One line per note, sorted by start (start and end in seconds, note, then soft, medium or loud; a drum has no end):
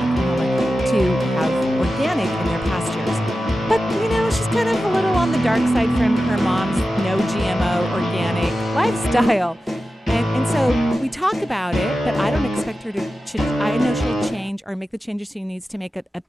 0.00 0.15 D2 medium
0.00 0.16 E2 medium
0.00 0.16 B2 loud
0.00 0.17 E3 loud
0.16 0.36 C2 medium
0.16 0.36 C3 loud
0.16 0.37 G3 loud
0.16 0.38 C4 loud
0.16 kick loud
0.16 ride loud
0.37 0.57 C2 medium
0.37 0.57 C3 medium
0.37 0.58 G3 loud
0.37 0.60 C4 loud
0.37 ride medium
0.58 0.77 C2 medium
0.58 0.77 C3 medium
0.58 0.78 G3 medium
0.58 0.80 C4 medium
0.58 snare loud
0.58 ride medium
0.79 0.98 C2 medium
0.79 0.99 C3 medium
0.79 1.00 G3 medium
0.79 1.01 C4 medium
0.79 kick medium
0.79 ride medium
1.00 1.18 C2 loud
1.00 1.19 C3 medium
1.00 1.21 G3 loud
1.00 1.23 C4 loud
1.00 kick loud
1.00 ride loud
1.20 1.40 C2 medium
1.20 1.40 C3 medium
1.20 1.42 G3 loud
1.20 1.43 C4 medium
1.20 ride medium
1.41 1.60 C2 medium
1.41 1.60 C3 medium
1.41 1.61 G3 medium
1.41 1.63 C4 medium
1.41 snare loud
1.41 ride loud
1.62 1.81 G#1 medium
1.62 1.81 C3 medium
1.62 1.82 G3 loud
1.62 1.84 C4 loud
1.62 ride medium
1.82 2.02 A1 loud
1.82 2.03 A2 medium
1.82 2.04 E3 loud
1.82 2.04 A3 loud
1.82 kick loud
1.82 crash loud
2.03 2.22 A1 loud
2.03 2.23 A2 medium
2.03 2.24 E3 medium
2.03 2.25 A3 medium
2.03 ride medium
2.23 2.43 A1 medium
2.23 2.44 A2 medium
2.23 2.45 E3 medium
2.23 2.46 A3 medium
2.23 snare loud
2.23 ride loud
2.44 2.63 A1 medium
2.44 2.64 A2 medium
2.44 2.66 E3 medium
2.44 2.66 A3 medium
2.44 kick medium
2.44 ride medium
2.65 2.84 A1 medium
2.65 2.85 A2 medium
2.65 2.87 E3 loud
2.65 2.87 A3 loud
2.65 kick loud
2.65 ride loud
2.86 3.05 A1 medium
2.86 3.05 A2 loud
2.86 3.07 E3 medium
2.86 3.07 A3 medium
2.86 ride medium
3.06 3.26 A1 medium
3.06 3.26 A2 medium
3.06 3.28 E3 medium
3.06 3.28 A3 medium
3.06 snare loud
3.06 ride loud
3.27 3.46 G2 medium
3.27 3.46 A2 medium
3.27 3.48 E3 medium
3.27 3.48 A3 loud
3.27 ride medium
3.47 3.67 A1 medium
3.47 3.67 A2 loud
3.47 3.69 E3 loud
3.47 3.69 A3 loud
3.47 kick loud
3.47 ride medium
3.68 3.88 A1 loud
3.68 3.88 A2 medium
3.68 3.90 E3 medium
3.68 3.90 A3 loud
3.68 ride medium
3.89 4.08 A1 loud
3.89 4.09 A2 medium
3.89 4.11 E3 medium
3.89 4.11 A3 loud
3.89 snare loud
3.89 ride loud
4.10 4.29 A1 medium
4.10 4.30 A2 medium
4.10 4.31 E3 medium
4.10 4.31 A3 loud
4.10 kick medium
4.10 ride medium
4.31 4.50 A1 medium
4.31 4.50 A2 medium
4.31 4.51 E3 loud
4.31 4.52 A3 loud
4.31 kick loud
4.31 ride medium
4.51 4.70 A1 loud
4.51 4.70 A2 medium
4.51 4.72 E3 medium
4.51 4.73 A3 medium
4.51 ride medium
4.72 4.91 A1 medium
4.72 4.92 A2 medium
4.72 4.94 E3 medium
4.72 4.94 A3 medium
4.72 snare loud
4.72 ride loud
4.93 5.11 G2 medium
4.93 5.12 A2 medium
4.93 5.15 E3 medium
4.93 5.13 A3 loud
4.93 ride medium
5.13 5.32 E1 medium
5.13 5.32 E2 loud
5.13 5.33 B2 loud
5.13 5.35 E3 loud
5.13 kick loud
5.13 crash loud
5.34 5.53 E1 loud
5.34 5.52 E2 loud
5.34 5.54 B2 loud
5.34 5.55 E3 loud
5.34 ride medium
5.54 5.73 E1 loud
5.54 5.73 E2 medium
5.54 5.74 B2 medium
5.54 5.76 E3 medium
5.54 snare loud
5.54 ride loud
5.75 5.94 E1 medium
5.75 5.93 E2 medium
5.75 5.94 B2 medium
5.75 5.96 E3 loud
5.75 kick medium
5.75 ride medium
5.94 6.14 E1 loud
5.94 6.14 E2 loud
5.94 6.15 B2 loud
5.94 6.17 E3 loud
5.94 kick loud
5.94 ride loud
6.16 6.35 E1 loud
6.16 6.35 E2 medium
6.16 6.36 B2 medium
6.16 6.37 E3 medium
6.16 ride medium
6.36 6.55 E1 medium
6.36 6.55 E2 medium
6.36 6.56 B2 medium
6.36 6.57 E3 medium
6.36 snare loud
6.36 ride loud
6.56 6.77 D2 medium
6.56 6.76 E2 loud
6.56 6.75 B2 medium
6.56 6.76 E3 loud
6.56 ride medium
6.76 6.97 A1 medium
6.76 6.95 A2 loud
6.76 6.96 E3 medium
6.76 6.97 A3 loud
6.76 kick loud
6.76 ride medium
6.96 7.17 A1 medium
6.96 7.16 A2 medium
6.96 7.17 E3 loud
6.96 7.18 A3 loud
6.96 ride medium
7.17 7.38 A1 loud
7.17 7.37 A2 medium
7.17 7.38 E3 medium
7.17 7.39 A3 loud
7.17 snare loud
7.17 ride loud
7.38 7.58 A1 medium
7.38 7.59 A2 medium
7.38 7.60 E3 medium
7.38 7.60 A3 medium
7.38 kick medium
7.38 ride medium
7.60 7.79 A1 medium
7.60 7.79 A2 loud
7.60 7.80 E3 loud
7.60 7.81 A3 loud
7.60 kick loud
7.60 snare medium
7.71 snare medium
7.80 7.99 A1 loud
7.80 7.99 A2 medium
7.80 8.00 E3 medium
7.80 8.02 A3 medium
7.91 high tom medium
8.00 8.20 A1 medium
8.00 8.21 A2 medium
8.00 8.22 E3 medium
8.00 8.23 A3 medium
8.00 mid tom loud
8.21 8.41 G2 medium
8.21 8.41 A2 medium
8.21 8.42 E3 medium
8.21 8.42 A3 medium
8.21 floor tom loud
8.32 floor tom loud
8.42 9.01 A1 medium
8.42 9.03 A2 medium
8.42 9.04 E3 loud
8.42 9.05 A3 loud
8.42 kick loud
8.42 snare loud
8.42 crash loud
8.42 crash medium
8.84 snare loud
8.84 crash medium
9.04 9.24 D#2 medium
9.04 9.24 D#3 medium
9.04 9.25 A#3 medium
9.04 9.25 D#4 loud
9.04 kick loud
9.25 snare loud
9.25 crash medium
9.66 snare loud
9.66 crash medium
10.07 10.66 A1 medium
10.07 10.69 A2 medium
10.07 10.69 E3 loud
10.07 10.70 A3 loud
10.07 kick loud
10.07 snare loud
10.07 crash medium
10.49 snare loud
10.49 crash medium
10.69 10.89 D#2 loud
10.69 10.89 D#3 medium
10.69 10.90 A#3 medium
10.69 10.91 D#4 medium
10.69 kick loud
10.91 snare loud
10.91 crash medium
11.32 snare loud
11.32 crash medium
11.73 12.31 D2 medium
11.73 12.34 D3 medium
11.73 12.35 A3 loud
11.73 12.35 D4 loud
11.73 kick loud
11.73 snare loud
11.73 crash medium
12.15 snare loud
12.15 crash medium
12.35 12.54 G#2 medium
12.35 12.55 G#3 medium
12.35 12.56 D#4 medium
12.35 12.56 G#4 medium
12.35 kick loud
12.56 snare loud
12.56 crash medium
12.97 snare loud
12.97 crash medium
13.38 13.97 D2 medium
13.38 14.00 D3 loud
13.38 14.00 A3 loud
13.38 14.01 D4 loud
13.38 kick loud
13.38 snare loud
13.38 crash medium
13.79 snare loud
13.79 crash medium
14.00 14.20 G#2 medium
14.00 14.21 G#3 medium
14.00 14.21 D#4 medium
14.00 14.21 G#4 loud
14.00 kick loud
14.21 snare loud
14.21 crash medium